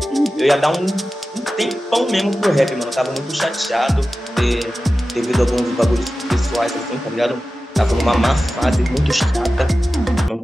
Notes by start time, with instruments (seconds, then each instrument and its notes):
Already playing: ambient pad A4 D5 A5
0.02 soft synth lead G4, riser, cabasa
0.15 soft synth lead G4, cabasa
0.26 closed hi-hat
0.39 closed hi-hat
0.50 clap, cabasa
0.64 cabasa
0.74 closed hi-hat
0.88 cabasa
0.99 cabasa
1.12 closed hi-hat
1.23 closed hi-hat
1.36 cabasa
1.47 clap, cabasa
1.60 soft synth lead F4, cabasa
1.71 closed hi-hat
1.95 soft synth lead F4, cabasa
2.09 cabasa
2.20 closed hi-hat
2.33 closed hi-hat
2.44 clap, cabasa
2.57 cabasa
2.68 closed hi-hat
2.81 cabasa
2.92 cabasa
3.06 closed hi-hat
3.16 closed hi-hat
3.30 cabasa
3.41 clap, cabasa
3.54 cabasa
3.65 closed hi-hat
3.89 kick, cabasa
4.02 cabasa
4.13 closed hi-hat
4.27 closed hi-hat
4.37 kick, clap, cabasa
4.51 cabasa
4.62 closed hi-hat
4.75 cabasa
4.86 kick, cabasa
4.99 closed hi-hat
5.10 closed hi-hat
5.23 cabasa
5.34 kick, clap, cabasa
5.47 cabasa
5.58 closed hi-hat
5.82 kick, cabasa
5.96 cabasa
6.07 closed hi-hat
6.20 closed hi-hat, cabasa
6.31 kick, clap, cabasa
6.44 cabasa
6.55 closed hi-hat
6.68 cabasa
7.76 soft synth lead G4, kick, downlifter, cabasa
7.89 analog synth bass D2, soft synth lead G4, cabasa
8.00 closed hi-hat, mid tom, claves, low woodblock
8.14 analog synth bass D2, cross-stick, closed hi-hat, mid tom
8.24 kick, clap, cabasa
8.38 analog synth bass D2, cabasa
8.49 closed hi-hat
8.62 analog synth bass D2, mid tom, cabasa
8.73 kick, cabasa
8.86 closed hi-hat, claves
8.97 analog synth bass D2, closed hi-hat
9.10 cross-stick, cabasa
9.21 kick, clap, cabasa
9.35 soft synth lead F4, cabasa
9.45 analog synth bass C2, closed hi-hat, low woodblock
9.59 analog synth bass D2, clap
9.69 soft synth lead F4, kick, cabasa, claves
9.83 analog synth bass D2, cabasa
9.94 closed hi-hat, mid tom
10.07 analog synth bass D2, cross-stick, closed hi-hat, mid tom
10.18 kick, clap, cabasa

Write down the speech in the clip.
Uhum. Eu ia dar um, um tempão mesmo pro rap, mano. Eu tava muito chateado eh, devido a alguns bagulhos pessoais, assim, tá ligado? Tava numa má fase muito chata. Não